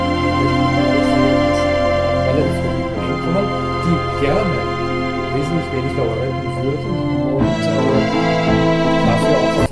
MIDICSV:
0, 0, Header, 1, 9, 480
1, 0, Start_track
1, 0, Tempo, 1075269
1, 830, Tempo, 1102941
1, 1309, Time_signature, 4, 2, 24, 8
1, 4224, End_track
2, 0, Start_track
2, 0, Title_t, "Violin section"
2, 0, Program_c, 0, 48
2, 0, Note_on_c, 0, 84, 56
2, 1297, Note_off_c, 0, 84, 0
2, 1308, Note_on_c, 0, 84, 41
2, 3134, Note_off_c, 0, 84, 0
2, 3248, Note_on_c, 0, 76, 75
2, 3463, Note_off_c, 0, 76, 0
2, 3478, Note_on_c, 0, 77, 73
2, 3712, Note_off_c, 0, 77, 0
2, 3716, Note_on_c, 0, 76, 79
2, 4224, Note_off_c, 0, 76, 0
2, 4224, End_track
3, 0, Start_track
3, 0, Title_t, "Violin section"
3, 0, Program_c, 1, 48
3, 0, Note_on_c, 1, 77, 64
3, 1296, Note_off_c, 1, 77, 0
3, 1312, Note_on_c, 1, 77, 48
3, 2985, Note_off_c, 1, 77, 0
3, 3004, Note_on_c, 1, 62, 59
3, 3225, Note_off_c, 1, 62, 0
3, 3243, Note_on_c, 1, 64, 87
3, 4193, Note_off_c, 1, 64, 0
3, 4194, Note_on_c, 1, 72, 104
3, 4224, Note_off_c, 1, 72, 0
3, 4224, End_track
4, 0, Start_track
4, 0, Title_t, "Clarinet"
4, 0, Program_c, 2, 71
4, 0, Note_on_c, 2, 65, 68
4, 349, Note_on_c, 2, 74, 83
4, 355, Note_off_c, 2, 65, 0
4, 1064, Note_on_c, 2, 72, 57
4, 1071, Note_off_c, 2, 74, 0
4, 1304, Note_on_c, 2, 68, 52
4, 1310, Note_off_c, 2, 72, 0
4, 2758, Note_off_c, 2, 68, 0
4, 4224, End_track
5, 0, Start_track
5, 0, Title_t, "Grand piano"
5, 0, Program_c, 3, 0
5, 0, Control_c, 3, 64, 127
5, 0, Note_on_c, 3, 41, 51
5, 0, Note_on_c, 3, 60, 39
5, 0, Note_on_c, 3, 65, 41
5, 0, Note_on_c, 3, 72, 38
5, 60, Note_off_c, 3, 65, 0
5, 106, Note_on_c, 3, 65, 39
5, 179, Note_off_c, 3, 72, 0
5, 228, Note_off_c, 3, 60, 0
5, 228, Note_on_c, 3, 60, 38
5, 301, Note_off_c, 3, 65, 0
5, 334, Note_off_c, 3, 41, 0
5, 352, Note_on_c, 3, 48, 33
5, 421, Note_off_c, 3, 60, 0
5, 470, Note_on_c, 3, 60, 38
5, 543, Note_off_c, 3, 48, 0
5, 588, Note_on_c, 3, 65, 34
5, 661, Note_off_c, 3, 60, 0
5, 709, Note_on_c, 3, 72, 39
5, 781, Note_off_c, 3, 65, 0
5, 828, Note_on_c, 3, 65, 37
5, 901, Note_off_c, 3, 72, 0
5, 949, Note_on_c, 3, 72, 33
5, 1019, Note_off_c, 3, 65, 0
5, 1071, Note_on_c, 3, 53, 32
5, 1141, Note_off_c, 3, 72, 0
5, 1187, Note_on_c, 3, 60, 28
5, 1262, Note_off_c, 3, 53, 0
5, 1310, Note_on_c, 3, 41, 38
5, 1318, Control_c, 3, 64, 0
5, 1381, Note_off_c, 3, 60, 0
5, 1405, Control_c, 3, 64, 127
5, 1429, Note_on_c, 3, 48, 31
5, 1556, Note_on_c, 3, 65, 32
5, 1623, Note_off_c, 3, 48, 0
5, 1676, Note_on_c, 3, 72, 30
5, 1748, Note_off_c, 3, 65, 0
5, 1794, Note_on_c, 3, 65, 31
5, 1869, Note_off_c, 3, 72, 0
5, 1916, Note_on_c, 3, 72, 30
5, 1989, Note_off_c, 3, 65, 0
5, 2038, Note_on_c, 3, 65, 29
5, 2110, Note_off_c, 3, 72, 0
5, 2155, Note_on_c, 3, 60, 27
5, 2232, Note_off_c, 3, 65, 0
5, 2263, Note_off_c, 3, 41, 0
5, 2279, Note_on_c, 3, 48, 28
5, 2350, Note_off_c, 3, 60, 0
5, 2398, Note_on_c, 3, 60, 27
5, 2472, Note_off_c, 3, 48, 0
5, 2521, Note_on_c, 3, 65, 28
5, 2591, Note_off_c, 3, 60, 0
5, 2639, Note_on_c, 3, 72, 29
5, 2713, Note_off_c, 3, 65, 0
5, 2766, Note_on_c, 3, 65, 29
5, 2832, Note_off_c, 3, 72, 0
5, 2879, Note_on_c, 3, 72, 27
5, 2956, Note_off_c, 3, 65, 0
5, 3007, Note_on_c, 3, 65, 29
5, 3073, Note_off_c, 3, 72, 0
5, 3130, Note_on_c, 3, 60, 28
5, 3195, Note_off_c, 3, 65, 0
5, 3244, Note_off_c, 3, 60, 0
5, 3246, Note_on_c, 3, 45, 59
5, 3247, Control_c, 3, 64, 0
5, 3315, Control_c, 3, 64, 127
5, 3395, Note_off_c, 3, 45, 0
5, 3405, Note_on_c, 3, 60, 49
5, 3408, Note_on_c, 3, 64, 45
5, 3409, Note_on_c, 3, 69, 53
5, 3542, Note_off_c, 3, 60, 0
5, 3544, Note_off_c, 3, 64, 0
5, 3545, Note_off_c, 3, 69, 0
5, 3557, Note_on_c, 3, 52, 49
5, 3558, Note_on_c, 3, 60, 45
5, 3561, Note_on_c, 3, 69, 47
5, 3697, Note_off_c, 3, 52, 0
5, 3697, Note_off_c, 3, 60, 0
5, 3699, Note_off_c, 3, 69, 0
5, 3708, Note_on_c, 3, 60, 44
5, 3712, Note_on_c, 3, 64, 48
5, 3712, Note_on_c, 3, 69, 50
5, 3852, Note_off_c, 3, 60, 0
5, 3854, Note_off_c, 3, 64, 0
5, 3854, Note_off_c, 3, 69, 0
5, 3869, Note_on_c, 3, 60, 46
5, 3872, Note_on_c, 3, 64, 45
5, 3873, Note_on_c, 3, 69, 48
5, 4015, Note_off_c, 3, 60, 0
5, 4016, Note_off_c, 3, 64, 0
5, 4017, Note_off_c, 3, 69, 0
5, 4031, Note_on_c, 3, 60, 48
5, 4035, Note_on_c, 3, 64, 45
5, 4035, Note_on_c, 3, 69, 49
5, 4175, Note_off_c, 3, 60, 0
5, 4177, Note_off_c, 3, 64, 0
5, 4177, Note_off_c, 3, 69, 0
5, 4193, Note_on_c, 3, 40, 53
5, 4224, Note_off_c, 3, 40, 0
5, 4224, End_track
6, 0, Start_track
6, 0, Title_t, "Viola section"
6, 0, Program_c, 4, 48
6, 0, Note_on_c, 4, 60, 62
6, 1292, Note_off_c, 4, 60, 0
6, 1312, Note_on_c, 4, 60, 44
6, 3136, Note_off_c, 4, 60, 0
6, 3239, Note_on_c, 4, 60, 59
6, 3241, Note_on_c, 4, 57, 58
6, 3274, Note_off_c, 4, 60, 0
6, 3276, Note_off_c, 4, 57, 0
6, 3474, Note_on_c, 4, 57, 56
6, 3475, Note_on_c, 4, 60, 56
6, 3509, Note_off_c, 4, 57, 0
6, 3510, Note_off_c, 4, 60, 0
6, 3706, Note_on_c, 4, 57, 52
6, 3707, Note_on_c, 4, 60, 50
6, 3741, Note_off_c, 4, 57, 0
6, 3741, Note_off_c, 4, 60, 0
6, 3948, Note_on_c, 4, 57, 52
6, 3949, Note_on_c, 4, 60, 55
6, 3983, Note_off_c, 4, 57, 0
6, 3984, Note_off_c, 4, 60, 0
6, 4194, Note_on_c, 4, 57, 58
6, 4194, Note_on_c, 4, 60, 56
6, 4224, Note_off_c, 4, 57, 0
6, 4224, Note_off_c, 4, 60, 0
6, 4224, End_track
7, 0, Start_track
7, 0, Title_t, "French horn section"
7, 0, Program_c, 5, 60
7, 3013, Note_on_c, 5, 50, 51
7, 3230, Note_off_c, 5, 50, 0
7, 3252, Note_on_c, 5, 52, 68
7, 4197, Note_off_c, 5, 52, 0
7, 4199, Note_on_c, 5, 60, 89
7, 4224, Note_off_c, 5, 60, 0
7, 4224, End_track
8, 0, Start_track
8, 0, Title_t, "Cello section"
8, 0, Program_c, 6, 48
8, 0, Note_on_c, 6, 62, 62
8, 812, Note_off_c, 6, 62, 0
8, 832, Note_on_c, 6, 60, 49
8, 1069, Note_off_c, 6, 60, 0
8, 1073, Note_on_c, 6, 64, 46
8, 1312, Note_off_c, 6, 64, 0
8, 1313, Note_on_c, 6, 65, 41
8, 3004, Note_off_c, 6, 65, 0
8, 3243, Note_on_c, 6, 45, 64
8, 3278, Note_off_c, 6, 45, 0
8, 3480, Note_on_c, 6, 45, 59
8, 3515, Note_off_c, 6, 45, 0
8, 3716, Note_on_c, 6, 45, 60
8, 3751, Note_off_c, 6, 45, 0
8, 3953, Note_on_c, 6, 45, 55
8, 3988, Note_off_c, 6, 45, 0
8, 4191, Note_on_c, 6, 45, 58
8, 4224, Note_off_c, 6, 45, 0
8, 4224, End_track
9, 0, Start_track
9, 0, Title_t, "Double bass section"
9, 0, Program_c, 7, 48
9, 0, Note_on_c, 7, 29, 57
9, 1291, Note_off_c, 7, 29, 0
9, 1313, Note_on_c, 7, 29, 42
9, 3136, Note_off_c, 7, 29, 0
9, 3244, Note_on_c, 7, 33, 71
9, 3279, Note_off_c, 7, 33, 0
9, 3480, Note_on_c, 7, 33, 53
9, 3515, Note_off_c, 7, 33, 0
9, 3718, Note_on_c, 7, 33, 62
9, 3753, Note_off_c, 7, 33, 0
9, 3955, Note_on_c, 7, 33, 63
9, 3990, Note_off_c, 7, 33, 0
9, 4195, Note_on_c, 7, 33, 62
9, 4224, Note_off_c, 7, 33, 0
9, 4224, End_track
0, 0, End_of_file